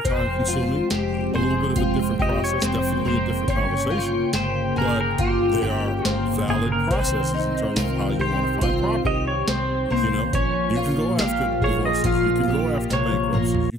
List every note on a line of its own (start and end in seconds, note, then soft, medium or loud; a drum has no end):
0.04 0.80 F1 loud
0.04 3.44 F3 medium
0.04 3.44 G#3 medium
0.04 3.44 C4 medium
0.04 0.48 C4 medium
0.04 1.31 C5 medium
0.04 10.29 G5 medium
0.04 kick loud
0.04 closed hi-hat medium
0.48 0.90 F4 medium
0.90 1.29 F1 medium
0.90 1.33 G4 medium
0.90 snare loud
0.90 closed hi-hat medium
1.34 1.72 F1 medium
1.34 1.76 G#4 medium
1.34 2.22 C5 medium
1.76 2.14 F1 medium
1.76 2.19 F4 medium
1.76 kick medium
1.76 closed hi-hat medium
2.19 2.57 F1 medium
2.19 2.62 G4 medium
2.19 2.43 D#5 medium
2.19 kick medium
2.44 2.64 C#5 medium
2.62 3.00 F1 medium
2.62 3.05 C4 medium
2.62 3.07 C5 medium
2.62 snare medium
2.62 closed hi-hat medium
3.05 3.43 F1 medium
3.05 3.48 A#3 medium
3.05 3.50 C5 medium
3.48 4.23 G1 medium
3.48 6.87 C#3 medium
3.48 6.87 A#3 medium
3.48 3.91 C#4 medium
3.48 4.35 C#5 medium
3.48 kick loud
3.48 closed hi-hat medium
3.90 4.33 F4 medium
4.33 4.71 G1 medium
4.33 4.76 G4 medium
4.33 4.78 C5 medium
4.33 snare loud
4.33 closed hi-hat medium
4.76 5.14 G1 medium
4.76 5.18 G#4 medium
4.76 4.99 A#4 medium
5.00 5.19 A#4 medium
5.18 5.57 G1 medium
5.18 5.61 F4 medium
5.18 6.05 G4 medium
5.18 kick medium
5.18 closed hi-hat medium
5.62 6.00 G1 medium
5.62 6.05 G4 medium
6.05 6.43 G1 medium
6.05 6.48 C4 medium
6.05 6.45 F4 medium
6.05 snare medium
6.05 closed hi-hat medium
6.48 6.86 G1 medium
6.48 6.91 A#3 medium
6.48 6.71 G#4 medium
6.72 6.93 A#4 medium
6.90 7.66 C2 medium
6.90 10.30 D#3 medium
6.90 10.30 C4 medium
6.90 7.33 C4 medium
6.90 7.82 C5 medium
6.90 kick loud
6.90 closed hi-hat medium
7.34 7.77 D#4 medium
7.76 8.14 C2 medium
7.76 8.19 F4 medium
7.76 snare loud
7.76 closed hi-hat medium
7.82 8.20 A#4 medium
8.19 8.57 C2 medium
8.19 8.62 G4 medium
8.19 9.06 C5 medium
8.61 8.99 C2 loud
8.61 9.05 F4 medium
8.61 kick medium
8.61 closed hi-hat medium
9.05 9.43 C2 medium
9.05 9.48 G4 medium
9.05 9.27 D#5 medium
9.05 kick medium
9.28 9.49 C#5 medium
9.48 9.85 C2 medium
9.48 9.91 C4 medium
9.48 9.91 C5 medium
9.48 snare loud
9.48 closed hi-hat medium
9.90 10.29 C2 medium
9.90 10.33 A#3 medium
9.90 10.35 C5 medium
10.33 11.09 A#1 loud
10.33 13.70 A#2 medium
10.33 13.70 F3 medium
10.33 13.70 A#3 medium
10.33 10.76 C#4 medium
10.33 13.70 F4 medium
10.33 11.20 C#5 medium
10.33 kick loud
10.33 closed hi-hat medium
10.76 11.18 F4 medium
11.19 11.57 A#1 medium
11.19 11.62 G4 medium
11.19 11.64 F5 medium
11.19 snare loud
11.19 closed hi-hat medium
11.62 12.00 A#1 medium
11.62 12.04 G#4 medium
11.62 11.83 C#5 medium
11.62 kick medium
11.85 12.06 D#5 medium
12.04 12.42 A#1 medium
12.04 12.47 F4 medium
12.04 13.30 F5 medium
12.04 kick medium
12.04 closed hi-hat medium
12.48 12.85 A#1 medium
12.48 12.91 G4 medium
12.90 13.28 A#1 medium
12.90 13.33 C3 medium
12.90 13.70 C#5 medium
12.90 snare medium
12.90 closed hi-hat medium
13.12 high tom medium
13.33 13.70 A#1 medium
13.33 13.70 A#3 medium
13.33 mid tom medium
13.54 floor tom medium